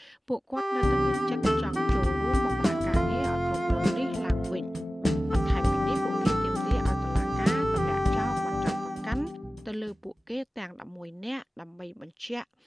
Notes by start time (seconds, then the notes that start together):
0.57 G4
0.82 C2 E3 B3 C4 D4 G4, kick, closed hi-hat
1.14 closed hi-hat, muted conga
1.28 E3 B3 C4 D4 A4
1.43 D2 A4, snare, closed hi-hat, high conga
1.72 E3 B3 C4 D4 E4, closed hi-hat
1.76 G4
1.89 B1, kick, snare
2.03 D2 G4, kick, closed hi-hat
2.32 E3 B3 C4 D4 G4, kick, closed hi-hat, muted conga
2.49 B1, closed hi-hat
2.64 E4, snare, closed hi-hat, high conga
2.80 G1, closed hi-hat
2.92 F1 F3 A3 C4 A4 E5, kick, closed hi-hat, high conga
2.96 F4
3.24 F1, closed hi-hat
3.54 closed hi-hat, muted conga
3.68 A1 F3 A3 C4 C5 E5, kick
3.84 snare, closed hi-hat, high conga
4.12 F3 A3 C4 A4 E5, muted fingered electric bass stroke, closed hi-hat
4.30 A1, kick
4.44 closed hi-hat
4.75 closed hi-hat, muted conga
5.02 D2 F#3 A3 C4 D4 A4, snare, closed hi-hat, high conga
5.30 A4
5.35 G4, kick, closed hi-hat, high conga
5.50 kick
5.63 G1 F3 G3 C4 D4 G4, kick, closed hi-hat
5.95 closed hi-hat, muted conga
6.10 F3 G3 C4 D4 A4
6.25 A1 A4, snare, closed hi-hat, high conga
6.53 F3 G3 C4 D4 G4, closed hi-hat
6.71 G1, kick
6.85 C2 G4, kick, closed hi-hat
7.14 F3 G3 C4 D4 G4, kick, closed hi-hat, muted conga
7.32 B1
7.46 A4, snare, closed hi-hat, high conga
7.63 A1
7.76 F#1 G4, closed hi-hat, high conga
8.05 G1 E3 G3 B3 D4 G4, kick, closed hi-hat
8.36 closed hi-hat, muted conga
8.50 G1 E3 G3 B3 D4 G4
8.66 snare, closed hi-hat, high conga
8.95 E3 G3 B3 D4 G4, muted fingered electric bass stroke, closed hi-hat
9.12 B1, kick, snare
9.27 closed hi-hat
9.43 B1
9.57 closed hi-hat, muted conga
9.72 closed hi-hat
9.87 E2, snare, closed hi-hat, high conga
10.03 closed hi-hat, high conga
10.17 D2, kick, closed hi-hat, high conga
10.33 B1, kick